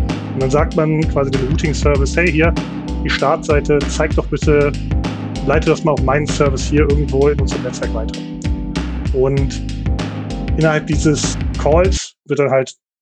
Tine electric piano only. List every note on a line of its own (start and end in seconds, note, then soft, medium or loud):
0.00 0.37 G#2 medium
0.00 0.37 D#3 medium
0.00 0.37 G3 medium
0.00 0.37 A#3 medium
0.00 0.37 C4 loud
0.40 0.98 D#3 medium
0.40 0.98 G3 medium
0.40 0.98 G#3 medium
0.40 0.98 A#3 medium
0.40 0.98 C4 loud
1.02 1.89 G#2 medium
1.02 1.89 D#3 medium
1.02 1.89 G3 medium
1.02 1.89 A#3 medium
1.02 1.89 C4 loud
1.94 2.39 C2 medium
1.94 2.40 E3 medium
1.94 2.40 G3 medium
1.94 2.40 B3 medium
1.94 2.40 D4 loud
2.43 2.84 C2 loud
2.43 2.84 E3 medium
2.43 2.85 G3 medium
2.43 2.85 B3 medium
2.43 2.85 D4 loud
2.87 3.45 E3 medium
2.87 3.45 G3 medium
2.87 3.45 B3 medium
2.87 3.45 D4 loud
3.48 4.07 C2 loud
3.48 4.07 E3 medium
3.48 4.07 G3 medium
3.48 4.07 B3 medium
3.48 4.07 D4 loud
4.42 4.87 G#2 medium
4.42 4.87 D#3 medium
4.42 4.87 G3 medium
4.42 4.88 A#3 medium
4.42 4.88 C4 loud
4.91 5.32 G#2 medium
4.91 5.32 D#3 medium
4.91 5.32 G3 medium
4.91 5.32 A#3 medium
4.91 5.32 C4 loud
5.35 5.93 D#3 medium
5.35 5.93 G3 medium
5.35 5.93 G#3 medium
5.35 5.93 A#3 medium
5.35 5.93 C4 loud
5.97 6.84 G#2 medium
5.97 6.84 D#3 medium
5.97 6.84 G3 medium
5.97 6.84 A#3 medium
5.97 6.84 C4 loud
6.89 7.34 C2 medium
6.89 7.34 E3 medium
6.89 7.34 G3 medium
6.89 7.35 B3 medium
6.89 7.35 D4 loud
7.38 7.79 C2 medium
7.38 7.79 E3 medium
7.38 7.80 G3 medium
7.38 7.80 B3 medium
7.38 7.80 D4 loud
7.81 8.40 E3 medium
7.81 8.40 G3 medium
7.81 8.40 B3 medium
7.81 8.40 D4 loud
8.43 9.02 C2 loud
8.43 9.02 E3 medium
8.43 9.02 G3 medium
8.43 9.02 B3 medium
8.43 9.02 D4 loud
9.37 9.82 G#2 loud
9.37 9.82 D#3 medium
9.37 9.82 G3 medium
9.37 9.82 A#3 medium
9.37 9.83 C4 loud
9.85 10.26 G#2 medium
9.85 10.27 D#3 medium
9.85 10.27 G3 medium
9.85 10.27 A#3 medium
9.85 10.27 C4 loud
10.29 10.88 D#3 medium
10.29 10.88 G3 medium
10.29 10.87 G#3 medium
10.29 10.88 A#3 medium
10.29 10.88 C4 loud
10.92 11.79 G#2 loud
10.92 11.79 D#3 medium
10.92 11.79 G3 medium
10.92 11.79 A#3 medium
10.92 11.79 C4 loud
11.84 11.97 C2 medium
11.84 11.97 E3 medium
11.84 11.97 G3 medium
11.84 11.97 B3 medium
11.84 11.97 D4 loud